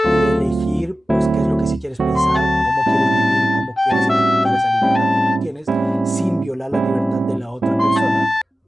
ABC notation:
X:1
M:4/4
L:1/16
Q:"Swing 16ths" 1/4=85
K:D
V:1 name="Harmonica"
A2 z8 z2 =c' a3- | a4- a g a e2 g3 a2 z2 | z12 ^b a3 |]
V:2 name="Tine electric piano"
[D,,F,A,=C^E]4 z2 [D,,F,A,C=E]3 z2 [D,,F,A,CF]3 z2 | [A,,G,^B,CE]4 z2 [A,,G,B,CF]3 z2 [A,,G,B,CE]3 z2 | [A,,G,^B,CE]4 z2 [A,,G,B,CE]3 z2 [A,,G,B,CE]3 z2 |]